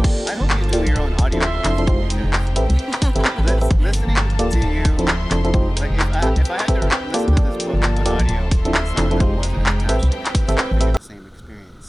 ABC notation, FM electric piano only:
X:1
M:4/4
L:1/16
Q:"Swing 16ths" 1/4=131
K:Aphr
V:1 name="FM electric piano"
[B,FGAd]2 z4 [B,FGAd] z4 [F,CDEA] z2 [F,CDEA] [F,CDEA] | [_A,_EFGc] z4 z [CG=A=B=e] z4 [CGABe] z2 [CGABe] [CGABe] | z6 [B,FGAd] z4 [F,CDEA] z2 [F,CDEA] [F,CDEA] | [_A,_EFGc] z4 z [CG=A=B=e] z3 [CGABe] [CGABe] z2 [_B,FGAd]2- |
[B,FGAd]6 [B,FGAd] z4 [F,CDEA] z2 [F,CDEA] [F,CDEA] | [_A,_EFGc] z4 z [CG=A=B=e] z4 [CGABe] z2 [CGABe] z |]